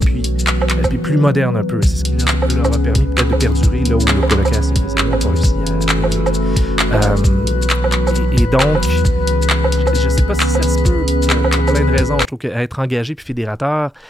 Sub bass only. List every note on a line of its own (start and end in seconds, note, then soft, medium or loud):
0.02 0.92 B1 loud
1.83 3.62 C#2 medium
3.63 4.77 C#2 loud
4.76 5.22 G#1 medium
5.21 5.42 E2 medium
5.44 7.23 F#1 loud
7.24 8.39 B1 medium
8.37 8.84 F#1 medium
8.82 9.03 E2 loud
9.05 10.84 C#2 loud
10.85 11.99 C#2 medium
11.98 12.25 G#1 medium